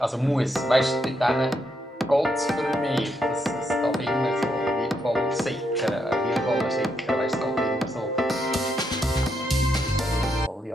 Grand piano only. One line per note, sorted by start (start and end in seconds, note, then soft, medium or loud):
0.56 0.77 C4 medium
0.56 0.77 G4 medium
0.56 0.77 A#4 medium
0.56 0.77 E5 medium
0.80 0.93 C4 medium
0.80 0.93 G4 medium
0.80 0.93 A#4 medium
0.80 0.93 E5 medium
1.28 1.42 C4 medium
1.28 1.42 G4 medium
1.28 1.42 A#4 medium
1.28 1.42 E5 medium
2.25 2.46 D4 medium
2.25 2.46 A4 medium
2.25 2.46 A#4 medium
2.25 2.46 F5 medium
2.49 2.70 D4 medium
2.49 2.70 A4 medium
2.49 2.70 A#4 medium
2.49 2.70 G5 medium
2.73 2.95 D4 medium
2.73 2.95 A4 medium
2.73 2.95 A#4 medium
2.73 2.95 F5 medium
3.22 3.35 D4 medium
3.22 3.35 A4 medium
3.22 3.35 A#4 medium
3.22 3.35 F5 medium
3.46 3.60 D4 medium
3.46 3.60 A4 medium
3.46 3.60 A#4 medium
3.46 3.60 F5 medium
3.70 3.84 D4 medium
3.70 3.84 A4 medium
3.70 3.84 A#4 medium
3.70 3.84 F5 medium
4.07 4.40 D4 medium
4.07 4.40 G4 medium
4.07 4.40 A#4 medium
4.07 4.40 F5 loud
4.43 4.64 D4 medium
4.43 4.64 G4 medium
4.43 4.64 A#4 medium
4.43 4.64 F5 medium
4.67 4.81 D4 medium
4.67 4.81 G4 medium
4.67 4.81 A#4 medium
4.67 4.81 F5 medium
5.15 5.29 D4 medium
5.15 5.29 G4 medium
5.15 5.29 A#4 medium
5.15 5.29 F5 medium
6.12 6.33 D4 medium
6.12 6.33 G4 medium
6.12 6.33 A#4 medium
6.12 6.33 F5 medium
6.36 6.57 C4 medium
6.36 6.57 G4 medium
6.36 6.57 A4 medium
6.36 6.57 G5 medium
6.60 6.82 C4 medium
6.60 6.82 G4 medium
6.60 6.82 A4 medium
6.60 6.82 E5 medium
7.09 7.23 C4 medium
7.09 7.23 G4 medium
7.09 7.23 A4 medium
7.09 7.23 E5 medium
7.33 7.47 C4 medium
7.33 7.47 G4 medium
7.33 7.47 A4 medium
7.33 7.47 E5 medium
7.57 7.71 C4 medium
7.57 7.71 G4 medium
7.57 7.71 A4 medium
7.57 7.71 E5 medium
8.18 8.28 C4 medium
8.18 8.28 G4 medium
8.18 8.28 A4 medium
8.18 8.28 E5 medium
8.30 8.51 C4 medium
8.30 8.51 G4 medium
8.30 8.51 A#4 medium
8.30 8.51 E5 medium
8.54 8.68 C4 medium
8.54 8.68 G4 medium
8.54 8.68 A#4 medium
8.54 8.68 E5 medium
9.02 9.16 C4 medium
9.02 9.16 G4 medium
9.02 9.16 A#4 medium
9.02 9.16 E5 medium
9.99 10.20 D4 medium
9.99 10.20 A4 medium
9.99 10.20 A#4 medium
9.99 10.20 F5 medium
10.23 10.44 D4 medium
10.23 10.44 A4 medium
10.23 10.44 A#4 medium
10.23 10.44 G5 loud